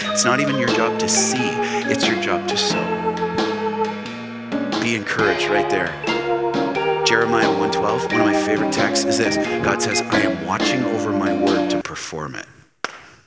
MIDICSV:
0, 0, Header, 1, 5, 480
1, 0, Start_track
1, 0, Tempo, 674157
1, 965, Time_signature, 4, 2, 24, 8
1, 8410, End_track
2, 0, Start_track
2, 0, Title_t, "Tonewheel organ"
2, 0, Program_c, 0, 16
2, 30, Note_on_c, 0, 75, 92
2, 339, Note_off_c, 0, 75, 0
2, 347, Note_on_c, 0, 72, 91
2, 486, Note_off_c, 0, 72, 0
2, 506, Note_on_c, 0, 69, 89
2, 817, Note_off_c, 0, 69, 0
2, 830, Note_on_c, 0, 67, 89
2, 967, Note_off_c, 0, 67, 0
2, 991, Note_on_c, 0, 68, 91
2, 1299, Note_off_c, 0, 68, 0
2, 1313, Note_on_c, 0, 61, 70
2, 1449, Note_off_c, 0, 61, 0
2, 1466, Note_on_c, 0, 65, 73
2, 1777, Note_off_c, 0, 65, 0
2, 1786, Note_on_c, 0, 68, 95
2, 1925, Note_off_c, 0, 68, 0
2, 1947, Note_on_c, 0, 69, 90
2, 2792, Note_off_c, 0, 69, 0
2, 3705, Note_on_c, 0, 68, 88
2, 3710, Note_on_c, 0, 65, 74
2, 4151, Note_off_c, 0, 68, 0
2, 4154, Note_off_c, 0, 65, 0
2, 4298, Note_on_c, 0, 69, 71
2, 4327, Note_off_c, 0, 69, 0
2, 4335, Note_on_c, 0, 70, 89
2, 4336, Note_on_c, 0, 65, 70
2, 4781, Note_off_c, 0, 70, 0
2, 4782, Note_off_c, 0, 65, 0
2, 4812, Note_on_c, 0, 67, 73
2, 4820, Note_on_c, 0, 70, 99
2, 5740, Note_off_c, 0, 67, 0
2, 5744, Note_off_c, 0, 70, 0
2, 5778, Note_on_c, 0, 63, 69
2, 5788, Note_on_c, 0, 67, 89
2, 6223, Note_off_c, 0, 63, 0
2, 6255, Note_on_c, 0, 61, 61
2, 6260, Note_on_c, 0, 65, 77
2, 6271, Note_off_c, 0, 67, 0
2, 6558, Note_off_c, 0, 61, 0
2, 6561, Note_off_c, 0, 65, 0
2, 6586, Note_on_c, 0, 63, 59
2, 6595, Note_on_c, 0, 67, 78
2, 6720, Note_off_c, 0, 63, 0
2, 6725, Note_off_c, 0, 67, 0
2, 6727, Note_on_c, 0, 65, 68
2, 6735, Note_on_c, 0, 68, 91
2, 7034, Note_off_c, 0, 65, 0
2, 7038, Note_off_c, 0, 68, 0
2, 7064, Note_on_c, 0, 65, 60
2, 7073, Note_on_c, 0, 68, 75
2, 7129, Note_off_c, 0, 65, 0
2, 7136, Note_off_c, 0, 68, 0
2, 7219, Note_on_c, 0, 61, 56
2, 7223, Note_on_c, 0, 64, 67
2, 7365, Note_off_c, 0, 61, 0
2, 7368, Note_off_c, 0, 64, 0
2, 7554, Note_on_c, 0, 62, 55
2, 7560, Note_on_c, 0, 65, 70
2, 8410, Note_off_c, 0, 62, 0
2, 8410, Note_off_c, 0, 65, 0
2, 8410, End_track
3, 0, Start_track
3, 0, Title_t, "Hollow-body jazz guitar"
3, 0, Program_c, 1, 26
3, 487, Note_on_c, 1, 53, 61
3, 487, Note_on_c, 1, 57, 62
3, 494, Note_on_c, 1, 63, 64
3, 966, Note_off_c, 1, 53, 0
3, 966, Note_off_c, 1, 57, 0
3, 969, Note_off_c, 1, 63, 0
3, 1921, Note_on_c, 1, 53, 72
3, 1923, Note_on_c, 1, 57, 73
3, 1925, Note_on_c, 1, 63, 75
3, 2667, Note_off_c, 1, 53, 0
3, 2668, Note_off_c, 1, 57, 0
3, 2669, Note_off_c, 1, 63, 0
3, 3216, Note_on_c, 1, 56, 53
3, 3220, Note_on_c, 1, 61, 57
3, 3221, Note_on_c, 1, 62, 67
3, 3349, Note_off_c, 1, 56, 0
3, 3351, Note_off_c, 1, 61, 0
3, 3352, Note_off_c, 1, 62, 0
3, 4656, Note_on_c, 1, 51, 55
3, 4659, Note_on_c, 1, 55, 61
3, 4661, Note_on_c, 1, 61, 68
3, 4789, Note_off_c, 1, 51, 0
3, 4791, Note_off_c, 1, 55, 0
3, 4792, Note_off_c, 1, 61, 0
3, 5282, Note_on_c, 1, 51, 51
3, 5285, Note_on_c, 1, 55, 54
3, 5288, Note_on_c, 1, 61, 55
3, 5581, Note_off_c, 1, 51, 0
3, 5583, Note_off_c, 1, 55, 0
3, 5584, Note_off_c, 1, 61, 0
3, 6102, Note_on_c, 1, 51, 57
3, 6108, Note_on_c, 1, 55, 62
3, 6111, Note_on_c, 1, 61, 61
3, 6233, Note_off_c, 1, 51, 0
3, 6236, Note_off_c, 1, 55, 0
3, 6237, Note_off_c, 1, 61, 0
3, 8410, End_track
4, 0, Start_track
4, 0, Title_t, "Tonewheel organ"
4, 0, Program_c, 2, 16
4, 5, Note_on_c, 2, 44, 90
4, 470, Note_off_c, 2, 44, 0
4, 482, Note_on_c, 2, 45, 96
4, 949, Note_off_c, 2, 45, 0
4, 961, Note_on_c, 2, 46, 82
4, 1428, Note_off_c, 2, 46, 0
4, 1441, Note_on_c, 2, 43, 90
4, 1908, Note_off_c, 2, 43, 0
4, 1923, Note_on_c, 2, 41, 88
4, 2389, Note_off_c, 2, 41, 0
4, 2404, Note_on_c, 2, 44, 93
4, 2869, Note_off_c, 2, 44, 0
4, 2884, Note_on_c, 2, 46, 71
4, 3349, Note_off_c, 2, 46, 0
4, 3363, Note_on_c, 2, 34, 80
4, 3518, Note_off_c, 2, 34, 0
4, 3521, Note_on_c, 2, 32, 49
4, 3682, Note_off_c, 2, 32, 0
4, 3685, Note_on_c, 2, 29, 62
4, 3833, Note_off_c, 2, 29, 0
4, 3839, Note_on_c, 2, 38, 80
4, 4307, Note_off_c, 2, 38, 0
4, 4320, Note_on_c, 2, 37, 81
4, 4788, Note_off_c, 2, 37, 0
4, 4800, Note_on_c, 2, 39, 72
4, 5268, Note_off_c, 2, 39, 0
4, 5284, Note_on_c, 2, 41, 79
4, 5750, Note_off_c, 2, 41, 0
4, 5763, Note_on_c, 2, 43, 80
4, 6230, Note_off_c, 2, 43, 0
4, 6242, Note_on_c, 2, 44, 80
4, 6709, Note_off_c, 2, 44, 0
4, 6724, Note_on_c, 2, 46, 75
4, 7190, Note_off_c, 2, 46, 0
4, 7206, Note_on_c, 2, 43, 81
4, 7671, Note_off_c, 2, 43, 0
4, 7686, Note_on_c, 2, 44, 78
4, 8151, Note_off_c, 2, 44, 0
4, 8165, Note_on_c, 2, 42, 77
4, 8410, Note_off_c, 2, 42, 0
4, 8410, End_track
5, 0, Start_track
5, 0, Title_t, "Drums"
5, 3, Note_on_c, 9, 51, 63
5, 4, Note_on_c, 9, 36, 23
5, 74, Note_off_c, 9, 51, 0
5, 75, Note_off_c, 9, 36, 0
5, 335, Note_on_c, 9, 51, 46
5, 406, Note_off_c, 9, 51, 0
5, 480, Note_on_c, 9, 44, 64
5, 480, Note_on_c, 9, 51, 72
5, 481, Note_on_c, 9, 38, 77
5, 482, Note_on_c, 9, 36, 23
5, 551, Note_off_c, 9, 44, 0
5, 551, Note_off_c, 9, 51, 0
5, 552, Note_off_c, 9, 38, 0
5, 554, Note_off_c, 9, 36, 0
5, 814, Note_on_c, 9, 51, 52
5, 886, Note_off_c, 9, 51, 0
5, 963, Note_on_c, 9, 36, 23
5, 964, Note_on_c, 9, 51, 68
5, 1034, Note_off_c, 9, 36, 0
5, 1035, Note_off_c, 9, 51, 0
5, 1291, Note_on_c, 9, 51, 49
5, 1362, Note_off_c, 9, 51, 0
5, 1442, Note_on_c, 9, 36, 23
5, 1442, Note_on_c, 9, 44, 64
5, 1442, Note_on_c, 9, 51, 75
5, 1443, Note_on_c, 9, 38, 80
5, 1513, Note_off_c, 9, 44, 0
5, 1513, Note_off_c, 9, 51, 0
5, 1514, Note_off_c, 9, 36, 0
5, 1514, Note_off_c, 9, 38, 0
5, 1780, Note_on_c, 9, 51, 54
5, 1851, Note_off_c, 9, 51, 0
5, 1923, Note_on_c, 9, 36, 21
5, 1923, Note_on_c, 9, 51, 67
5, 1994, Note_off_c, 9, 36, 0
5, 1994, Note_off_c, 9, 51, 0
5, 2256, Note_on_c, 9, 51, 49
5, 2327, Note_off_c, 9, 51, 0
5, 2404, Note_on_c, 9, 36, 25
5, 2407, Note_on_c, 9, 38, 79
5, 2407, Note_on_c, 9, 44, 62
5, 2407, Note_on_c, 9, 51, 73
5, 2475, Note_off_c, 9, 36, 0
5, 2478, Note_off_c, 9, 44, 0
5, 2478, Note_off_c, 9, 51, 0
5, 2479, Note_off_c, 9, 38, 0
5, 2736, Note_on_c, 9, 51, 50
5, 2807, Note_off_c, 9, 51, 0
5, 2884, Note_on_c, 9, 36, 23
5, 2887, Note_on_c, 9, 51, 55
5, 2956, Note_off_c, 9, 36, 0
5, 2958, Note_off_c, 9, 51, 0
5, 3215, Note_on_c, 9, 51, 42
5, 3286, Note_off_c, 9, 51, 0
5, 3361, Note_on_c, 9, 38, 65
5, 3361, Note_on_c, 9, 44, 50
5, 3361, Note_on_c, 9, 51, 64
5, 3362, Note_on_c, 9, 36, 21
5, 3432, Note_off_c, 9, 44, 0
5, 3432, Note_off_c, 9, 51, 0
5, 3433, Note_off_c, 9, 36, 0
5, 3433, Note_off_c, 9, 38, 0
5, 3693, Note_on_c, 9, 49, 76
5, 3694, Note_on_c, 9, 36, 78
5, 3764, Note_off_c, 9, 49, 0
5, 3765, Note_off_c, 9, 36, 0
5, 4175, Note_on_c, 9, 51, 43
5, 4246, Note_off_c, 9, 51, 0
5, 4321, Note_on_c, 9, 44, 47
5, 4321, Note_on_c, 9, 51, 60
5, 4322, Note_on_c, 9, 36, 15
5, 4322, Note_on_c, 9, 38, 63
5, 4392, Note_off_c, 9, 44, 0
5, 4392, Note_off_c, 9, 51, 0
5, 4393, Note_off_c, 9, 36, 0
5, 4393, Note_off_c, 9, 38, 0
5, 4653, Note_on_c, 9, 51, 44
5, 4654, Note_on_c, 9, 38, 35
5, 4725, Note_off_c, 9, 38, 0
5, 4725, Note_off_c, 9, 51, 0
5, 4803, Note_on_c, 9, 36, 17
5, 4804, Note_on_c, 9, 51, 56
5, 4875, Note_off_c, 9, 36, 0
5, 4875, Note_off_c, 9, 51, 0
5, 5135, Note_on_c, 9, 51, 42
5, 5206, Note_off_c, 9, 51, 0
5, 5282, Note_on_c, 9, 44, 61
5, 5282, Note_on_c, 9, 51, 63
5, 5283, Note_on_c, 9, 38, 67
5, 5284, Note_on_c, 9, 36, 25
5, 5354, Note_off_c, 9, 38, 0
5, 5354, Note_off_c, 9, 44, 0
5, 5354, Note_off_c, 9, 51, 0
5, 5355, Note_off_c, 9, 36, 0
5, 5615, Note_on_c, 9, 51, 46
5, 5686, Note_off_c, 9, 51, 0
5, 5763, Note_on_c, 9, 36, 23
5, 5767, Note_on_c, 9, 51, 58
5, 5835, Note_off_c, 9, 36, 0
5, 5838, Note_off_c, 9, 51, 0
5, 6096, Note_on_c, 9, 51, 42
5, 6167, Note_off_c, 9, 51, 0
5, 6242, Note_on_c, 9, 38, 64
5, 6242, Note_on_c, 9, 44, 46
5, 6242, Note_on_c, 9, 51, 59
5, 6243, Note_on_c, 9, 36, 20
5, 6313, Note_off_c, 9, 44, 0
5, 6313, Note_off_c, 9, 51, 0
5, 6314, Note_off_c, 9, 36, 0
5, 6314, Note_off_c, 9, 38, 0
5, 6576, Note_on_c, 9, 51, 46
5, 6647, Note_off_c, 9, 51, 0
5, 6722, Note_on_c, 9, 51, 53
5, 6724, Note_on_c, 9, 36, 24
5, 6793, Note_off_c, 9, 51, 0
5, 6795, Note_off_c, 9, 36, 0
5, 7057, Note_on_c, 9, 51, 43
5, 7128, Note_off_c, 9, 51, 0
5, 7203, Note_on_c, 9, 44, 48
5, 7203, Note_on_c, 9, 51, 67
5, 7204, Note_on_c, 9, 38, 68
5, 7205, Note_on_c, 9, 36, 23
5, 7275, Note_off_c, 9, 38, 0
5, 7275, Note_off_c, 9, 44, 0
5, 7275, Note_off_c, 9, 51, 0
5, 7276, Note_off_c, 9, 36, 0
5, 7543, Note_on_c, 9, 51, 64
5, 7544, Note_on_c, 9, 38, 79
5, 7615, Note_off_c, 9, 38, 0
5, 7615, Note_off_c, 9, 51, 0
5, 8018, Note_on_c, 9, 51, 41
5, 8090, Note_off_c, 9, 51, 0
5, 8164, Note_on_c, 9, 44, 53
5, 8164, Note_on_c, 9, 51, 64
5, 8165, Note_on_c, 9, 36, 21
5, 8165, Note_on_c, 9, 38, 64
5, 8235, Note_off_c, 9, 44, 0
5, 8235, Note_off_c, 9, 51, 0
5, 8236, Note_off_c, 9, 36, 0
5, 8236, Note_off_c, 9, 38, 0
5, 8410, End_track
0, 0, End_of_file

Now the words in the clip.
It's not even your job to see, it's your job to sow. Be encouraged right there. Jeremiah 112, one of my favorite texts is this. God says, "I am watching over my word to perform it."